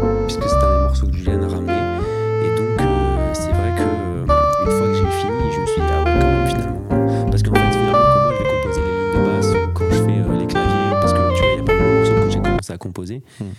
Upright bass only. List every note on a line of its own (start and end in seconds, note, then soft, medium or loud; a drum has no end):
0.00 0.23 G1 medium
0.26 0.38 A1 medium
0.39 0.50 A#1 medium
0.52 1.10 C2 medium
1.13 1.25 E2 medium
1.27 1.98 F2 medium
2.01 2.73 A2 medium
2.76 3.23 C2 medium
3.27 3.39 D#2 medium
3.39 3.51 E2 medium
3.51 4.10 F2 medium
4.14 4.26 C2 medium
4.27 4.50 D2 medium
4.52 muted upright bass stroke soft
4.65 5.01 G2 loud
5.02 5.39 F2 medium
5.39 5.62 D2 medium
5.64 muted upright bass stroke soft
5.77 6.14 D#2 medium
6.16 6.52 C2 loud
6.53 6.76 A#1 medium
6.78 muted upright bass stroke soft
6.90 7.27 A1 medium
7.27 7.64 G#1 medium
7.66 8.02 A#1 loud
8.03 8.25 C2 medium
8.27 muted upright bass stroke soft
8.40 8.76 D2 medium
8.77 9.14 D#2 medium
9.15 9.51 G2 loud
9.52 9.89 F2 medium
9.89 10.26 A2 medium
10.27 10.50 A#2 medium
10.52 muted upright bass stroke soft
10.65 11.02 G2 loud
11.03 11.40 F2 medium
11.40 11.53 A#1 medium
11.53 11.65 A1 soft
11.65 11.77 F1 medium
11.79 12.16 A1 medium
12.17 12.53 G1 loud
12.54 12.59 A1 medium